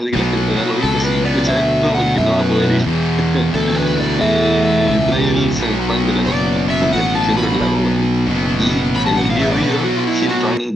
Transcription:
0.13 0.56 B1 medium
0.13 1.22 B2 medium
0.13 1.23 F#3 medium
0.13 1.24 B3 medium
0.59 muted fingered electric bass stroke soft
0.83 1.49 C#2 medium
0.83 1.04 A4 medium
1.04 1.25 B4 medium
1.25 2.85 B2 medium
1.25 2.86 F#3 medium
1.25 4.75 B3 medium
1.25 1.48 D5 medium
1.48 2.17 D2 medium
1.48 1.94 E5 medium
1.94 2.17 F#5 medium
2.18 2.85 F#2 medium
2.18 2.40 E5 medium
2.40 2.77 B4 medium
2.85 3.94 E2 medium
2.85 3.52 E2 medium
2.85 3.95 B2 medium
2.85 3.94 E3 medium
3.54 4.20 D2 medium
3.54 3.77 A4 medium
3.75 3.98 B4 medium
3.95 5.57 E2 medium
3.95 5.56 B2 medium
3.95 5.55 E3 medium
4.00 4.20 D5 medium
4.21 4.88 E2 medium
4.21 4.64 E5 medium
4.65 4.87 E5 medium
4.88 5.55 C#2 medium
4.88 5.11 E5 medium
5.12 5.48 G4 medium
5.57 6.23 B1 medium
5.57 6.71 B2 medium
5.57 6.69 F#3 medium
5.57 6.67 B3 medium
6.26 6.91 F#1 medium
6.26 6.69 D5 medium
6.67 8.27 B2 medium
6.67 8.29 F#3 medium
6.67 8.30 B3 medium
6.67 6.92 E5 medium
6.93 7.59 A1 medium
6.93 7.14 F#5 medium
7.15 7.37 A5 medium
7.37 7.73 B5 medium
7.61 8.26 B1 medium
8.27 8.93 F#1 medium
8.27 9.35 B2 medium
8.27 9.36 F#3 medium
8.27 9.35 B3 medium
8.95 9.60 A1 medium
8.95 9.06 B5 loud
9.06 9.16 A5 medium
9.17 9.30 F#5 medium
9.30 9.36 F5 medium
9.36 10.57 B2 medium
9.36 10.57 F#3 medium
9.36 10.57 B3 medium
9.40 9.52 E5 medium
9.52 9.61 D5 medium
9.62 9.72 B4 medium
9.72 9.82 A4 medium
9.84 10.03 F#4 medium
9.96 10.02 F4 medium
10.07 10.29 E4 medium
10.29 10.57 F#4 medium

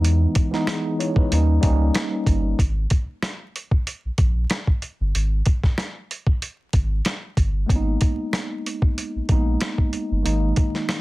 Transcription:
0.00 0.26 E2 loud
0.00 0.37 E3 loud
0.00 0.38 G#3 medium
0.00 0.38 B3 loud
0.00 0.38 D#4 loud
0.04 closed hi-hat loud
0.35 kick loud
0.35 closed hi-hat medium
0.51 1.31 E3 medium
0.51 1.31 G#3 medium
0.51 0.66 B3 medium
0.51 0.68 D#4 loud
0.51 snare soft
0.67 0.98 B3 medium
0.67 0.98 G#4 medium
0.67 cross-stick loud
0.67 snare loud
0.67 closed hi-hat medium
0.99 1.16 E4 medium
0.99 1.16 C#5 medium
0.99 closed hi-hat medium
1.16 1.33 D#4 medium
1.16 1.48 B4 medium
1.16 kick loud
1.31 1.59 D#2 loud
1.31 1.58 G3 loud
1.31 1.58 A#3 medium
1.31 1.59 C#4 medium
1.31 1.59 D#4 loud
1.31 closed hi-hat loud
1.61 1.90 C#2 medium
1.61 2.42 G3 medium
1.61 2.43 A#3 medium
1.61 2.44 C#4 medium
1.61 2.44 D#4 loud
1.61 kick loud
1.61 closed hi-hat medium
1.94 cross-stick medium
1.94 snare loud
1.94 closed hi-hat medium
2.26 2.54 G1 medium
2.26 kick medium
2.26 closed hi-hat medium
2.59 2.86 G#1 loud
2.59 kick loud
2.59 closed hi-hat loud
2.90 kick medium
2.90 closed hi-hat medium
3.23 cross-stick medium
3.23 snare loud
3.23 closed hi-hat medium
3.56 closed hi-hat medium
3.71 kick medium
3.87 closed hi-hat medium
4.05 4.10 A#1 soft
4.18 4.46 A#1 medium
4.18 kick loud
4.18 closed hi-hat medium
4.50 cross-stick medium
4.50 snare loud
4.50 closed hi-hat medium
4.67 kick medium
4.82 closed hi-hat medium
5.00 5.12 G1 medium
5.15 5.42 G#1 loud
5.15 closed hi-hat loud
5.46 kick loud
5.46 closed hi-hat medium
5.63 kick medium
5.63 snare soft
5.78 cross-stick medium
5.78 snare loud
5.78 closed hi-hat medium
6.11 closed hi-hat medium
6.27 kick medium
6.42 closed hi-hat medium
6.73 7.01 G#1 loud
6.73 kick loud
6.73 closed hi-hat medium
7.05 cross-stick medium
7.05 snare loud
7.05 closed hi-hat medium
7.37 7.65 G1 medium
7.37 kick medium
7.37 closed hi-hat medium
7.66 7.97 G#1 loud
7.66 8.74 G#3 medium
7.66 8.75 A#3 medium
7.66 8.75 B3 medium
7.66 7.77 C#4 medium
7.66 kick loud
7.66 closed hi-hat loud
7.76 8.79 D#4 medium
8.01 kick medium
8.01 closed hi-hat medium
8.33 cross-stick medium
8.33 snare loud
8.33 closed hi-hat medium
8.66 closed hi-hat medium
8.82 kick medium
8.98 closed hi-hat medium
9.15 9.21 A#1 medium
9.29 9.56 A#1 medium
9.29 10.09 G#3 medium
9.29 10.10 A#3 medium
9.29 10.10 B3 medium
9.29 10.11 D#4 medium
9.29 kick loud
9.29 closed hi-hat medium
9.61 cross-stick medium
9.61 snare loud
9.61 closed hi-hat medium
9.78 kick medium
9.93 closed hi-hat medium
10.11 10.23 G1 medium
10.23 10.52 G#1 loud
10.23 11.00 D#3 medium
10.23 11.00 G#3 medium
10.23 11.00 A#3 medium
10.23 11.00 D#4 medium
10.23 closed hi-hat loud
10.56 kick loud
10.56 closed hi-hat medium
10.75 snare soft
10.89 cross-stick medium
10.89 snare loud
10.89 closed hi-hat medium

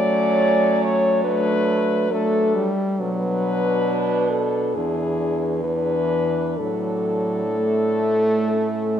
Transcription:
0.00 2.68 F#3 loud
0.00 1.22 A3 medium
0.00 1.26 C#4 loud
0.00 0.85 D5 loud
0.83 1.24 C#5 loud
1.25 2.10 A3 medium
1.25 2.10 D4 medium
1.25 2.14 B4 loud
2.10 2.57 A3 loud
2.10 2.71 D4 medium
2.10 2.73 A4 loud
2.55 3.02 G3 loud
3.00 4.77 B2 loud
3.00 4.48 F#3 medium
3.00 4.71 D4 loud
3.00 4.32 B4 loud
4.31 4.76 A4 loud
4.75 6.58 E2 medium
4.75 5.62 E3 medium
4.75 5.64 D4 medium
4.75 5.64 G#4 loud
5.64 6.58 E3 medium
5.64 6.57 D4 medium
5.64 6.60 B4 loud
6.58 9.00 A2 medium
6.58 7.44 F#3 medium
6.58 8.47 D4 medium
6.58 9.00 A4 loud
7.55 9.00 A3 loud
8.50 9.00 C#4 medium

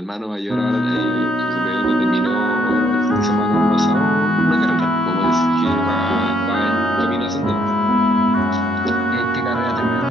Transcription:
0.50 0.93 B2 soft
0.50 2.28 D#4 soft
0.95 1.79 F#3 soft
0.95 1.80 B3 soft
0.95 1.80 D#4 soft
1.83 2.65 F#3 soft
1.83 2.65 B3 soft
1.83 2.65 D#4 soft
2.27 3.12 F#4 soft
2.69 3.07 F#3 soft
2.69 3.07 B3 soft
2.69 3.07 D#4 soft
3.11 3.52 G#2 soft
3.11 3.94 G#4 soft
3.53 4.34 E3 soft
3.53 4.34 B3 soft
3.53 4.34 E4 soft
3.95 4.81 F#4 medium
4.38 5.19 E3 soft
4.38 5.19 B3 soft
4.38 5.19 E4 soft
4.80 5.64 E4 medium
5.23 5.62 E3 soft
5.23 5.62 B3 soft
5.23 5.62 E4 soft
5.65 6.09 F#2 soft
5.65 6.55 C#4 soft
6.10 6.94 F#3 soft
6.10 6.95 A#3 soft
6.10 6.95 C#4 soft
6.54 7.15 D#4 medium
6.98 7.39 F#3 soft
6.98 7.39 A#3 soft
6.98 7.39 C#4 soft
7.43 7.87 G#2 soft
7.43 8.36 E4 medium
7.88 8.32 B3 soft
8.35 8.83 F#2 soft
8.35 9.56 F#4 soft
8.85 9.76 F#3 soft
8.85 9.76 A#3 soft
8.85 9.77 C#4 soft
9.55 9.79 E4 soft
9.78 10.09 F#3 soft
9.78 10.09 A#3 soft
9.78 10.04 D#4 soft
9.82 10.09 C#4 soft
10.03 10.09 C#4 soft

